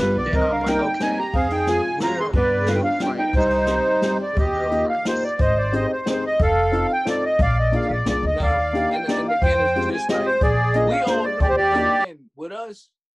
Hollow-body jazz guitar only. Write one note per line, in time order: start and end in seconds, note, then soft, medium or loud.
0.02 0.17 G3 medium
0.20 0.34 B3 medium
0.35 0.51 C4 medium
0.52 0.67 D4 medium
0.70 1.00 D#4 medium
1.03 1.18 D#4 medium
1.20 1.34 G4 medium
1.36 1.51 C4 medium
1.52 1.67 D#4 medium
1.70 2.00 F4 medium
2.03 2.18 F4 medium
2.21 2.26 G#4 medium
2.37 2.66 B3 medium
2.70 2.75 D4 medium
2.75 2.81 D#4 medium
2.83 3.00 D4 medium
3.02 3.07 D4 medium
3.19 3.34 D#4 medium
3.37 4.18 G3 medium